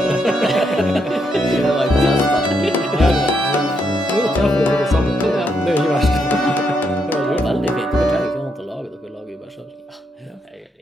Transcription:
Already playing: D3 F#3 C#5
0.00 B1
0.26 D3 F#3 A#3 B3 D4 F#4 C#5
0.50 D3 F#3 B3 D4 F#4 D5
0.75 F#2 F#3 C#5
1.06 D3 F#3 B3 D4 F#4 D5
1.31 B1 B3 E5
1.61 D3 F#3 B3 D4 F#4 D5
1.87 C#2 E4 G5, davul low
2.16 E3 G3 C#4 D4 E4 G4 F#5, davul high
2.33 davul high
2.44 G2 C#4 E5, davul high
2.60 davul high
2.75 E3 G3 C#4 E4 G4, davul high
2.87 davul high
3.00 C#2 C#4 F#5, davul low
3.09 E4 F#5 G5
3.15 D4, davul high
3.27 E3 G3 C#4 E4 G4 G5, davul high
3.53 E3 G3 C#4 D4 E4 F#5, davul high
3.57 G4
3.67 davul high
3.78 G2 C#4 E5, davul high
3.95 davul high
4.09 E3 G3 C#4 E4 G4, davul high
4.35 C#2 G3 D5, davul high, davul low
4.66 E3 G3 C#4 E4 G4, davul high
4.89 B1 F#3 C#5, davul low
5.06 davul high
5.19 D3 F#3 B3 D5, davul high
5.24 D4 F#4
5.34 davul high
5.45 F#2 D4 F#5, davul high
5.62 davul high
5.77 D3 F#3 B3 D4 F#4, davul high
5.90 davul high
6.03 B1, davul low
6.31 D3 F#3 B3 D4 F#4, davul high
6.56 D3 F#3 B3 D4 F#4, davul high
6.69 davul high
6.82 F#2, davul high
6.97 davul high
7.11 D3 F#3 B3 D4 F#4, davul high
7.24 davul high
7.38 B1, davul high, davul low
7.67 D3 F#3 B3 D4 F#4, davul high
7.93 B1 F#3 B3 D4 F#4 D5, davul low

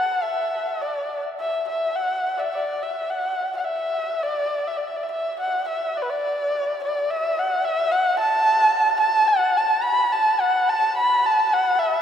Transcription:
Already playing: F#5
0.23 E5
0.81 D5
1.40 E5
1.68 E5
1.96 F#5
2.38 D5 E5
2.44 E5
2.54 D5
2.83 E5
3.10 F#5
3.57 F#5
3.64 E5
4.23 D5
4.68 E5
4.77 D5
4.87 E5
4.96 D5
5.03 E5
5.11 E5
5.40 F#5
5.68 E5
5.97 D5
6.02 B4
6.10 D5
6.84 D5
7.10 E5
7.39 F#5
7.65 E5
7.92 F#5
8.20 A5
9.00 A5
9.28 F#5
9.57 A5
9.83 B5
10.12 A5
10.40 F#5
10.69 A5
10.97 B5
11.26 A5
11.53 F#5
11.79 E5

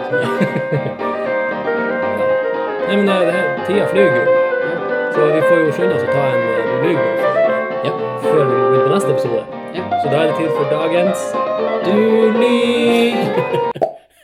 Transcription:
Already playing: D2
0.09 D4 B4
0.20 C2 C3 G3 A#3 D#4 G4
0.25 G4
0.35 D#4 C5
0.47 C3 G3 A#3 D#4 G4
0.72 G1 C3 G3 A#3 D#4 G4
0.99 C3 G3 A#3 D#4 G4 D5
1.13 G4 D#5
1.24 C2 C3 G3 A#3 D#4 G4 C5
1.49 D#2 C3 G3 A#3 D#4 G4
1.64 A#3 D#4 G4 A#4
1.74 F2 C3 G3 A#3 D#4 G4
1.89 D#4 C5
2.00 G2 C3 G3 A#3 D#4 G4
2.17 D#4 C5
2.27 F2 F3 C4 D#4 G#4
2.41 D#4 A#4, muted upright bass stroke
2.52 D2 F3 C4 D#4 G#4
2.67 C4 D#4 G#4
2.79 D#2 F3 C4 D#4 G#4 C5
3.04 C2 F3 C4 D#4 F4 G#4 D5
3.19 G4 D#5
3.30 F1 F3 C4 D4 F4 G#4 C5
3.57 G1 F3 C4 D4 G#4
3.73 C4 D4 G#4 A#4
3.83 G#1 F3 C4 D4 G#4
3.97 F4 C5
4.08 A#1 F3 C4 D4 G#4
4.25 F4 C5
4.34 G1 D3 F3 B3 D4 G4
4.51 D4 B4
4.59 F1 D3 F3 B3 D4 G4
4.76 B3 D4 G4
4.85 F2 D3 F3 B3 D4
4.89 G4 B4
5.11 D2 D3 F3 B3 D4 F4 G4 D5
5.28 G4 D#5
5.37 D#2 D#3 G3 A#3 D4 D#4 G4
5.41 C5
5.63 F2 D#3 G3 A#3 D4 G4
5.78 A#3 D4 G4 A#4
5.88 G2 D#3 G3 A#3 D4 G4
6.05 D#4 C5
6.14 F2 D#3 G3 A#3 D4 G4
6.30 E4 C5
6.41 E2 E3 G3 C4 E4 A#4
6.56 E4 A#4
6.66 D2 E3 G3 C4 E4 A#4
6.81 C4 E4 G#4 A#4
6.92 E2 E3 G3 C4 E4 A#4
6.96 C5
7.17 C2 E3 G3 C4 E4 G4 A#4
7.23 D5
7.34 G4 E5
7.43 D2 D3 A3 C4 F#4 A4
7.48 C5
7.70 C2 D3 A3 C4 F#4 A4
7.85 C4 F#4 A4
7.96 B1 D3 A3 C4 F#4 A4
8.21 A1 D3 A3 C4 F#4 A4
8.37 C4 G4
8.47 G1 C3 F3 C4 D4 G4
8.72 A#1 C3 F3 C4 D4 G4
8.88 C4 D4 G4
8.99 C2 C3 F3 C4 D4 G4
9.24 D2 C3 F3 C4 D4 G4
9.49 C2 C3 G3 A#3 D#4 G4
9.64 muted upright bass stroke
9.76 G2 C3 G3 A#3 D#4 G4
9.91 F5
10.03 D#2 C3 G3 A#3 D#4 G4 D#5
10.17 D5
10.28 A#1 C3 G3 A#3 D#4 G4 C5
10.44 A#4
10.54 C2 G#3 C4 F4 G#4 C5
10.63 D5
10.72 C5
10.79 F1 G#3 C4 F4 G#4 A#4
10.96 D5
11.04 G#1 G#3 C4 F4 G#4 D#5
11.21 G#4
11.30 C2 G#3 C4 F4
11.34 G#4 C5
11.46 D#5
11.55 D2 D3 A3 C4 F#4 A4 D5
11.67 E5
11.75 D5
11.82 B1 D3 A3 C4 F#4 A4 C5
11.96 B4
12.08 C2 D3 A3 C4 F#4 A4
12.22 B4
12.34 D2 D3 A3 C4 F#4 A4 A#4
12.49 C5
12.60 G2 D3 F3 B3 D4 G4 B4
12.75 D4
12.84 F#2 D3 F3 B3 D4 F4 G4
13.00 G#4
13.10 F2 D3 F3 B3 D4 G4
13.25 G#4
13.37 G2 D3 F3 B3 D4 G4 B4
13.50 A#4
13.62 C2 C3 G3 A#3 D#4 G4

